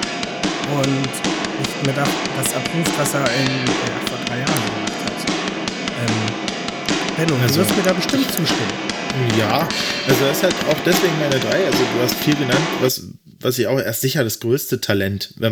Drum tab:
CC |----------------|----------------|x---------------|----------------|
RD |b---b---b---b---|b---b---b---b---|----b---b---b---|b---b---b---b---|
SD |----o-------o---|----o-------o---|----o-------o---|----o-------o---|
T2 |----------------|----------------|----------------|----------------|
FT |----------------|----------------|----------------|----------------|
BD |o-o-o-o-o-o-o-o-|o-o-o-o-o-o-o-o-|o-o-o-o-o-o-o-o-|o-o-o-o-o-o-o-o-|

CC |----------------|----------------|x---------------|----------------|
RD |b---b---b---b---|b---b---b-------|----b---b---b---|b---b---b---b---|
SD |----o-------o---|----o-------o---|----o-------o---|----o-------o---|
T2 |----------------|--------------o-|----------------|----------------|
FT |----------------|---------------o|----------------|----------------|
BD |o-o-o-o-o-o-o-o-|o-o-o-o-o-o-o---|ooo-----ooo-----|ooo-----ooo-----|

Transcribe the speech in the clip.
und nicht mehr das abruft, was er im, ja, vor drei Jahren gemacht hat. Ähm, Benno, also, du wirst mir da bestimmt ich, zustimmen. Ja, also das ist halt auch deswegen meine drei. Also du hast vier genannt, was, was ich auch erst sicher das größte Talent, wenn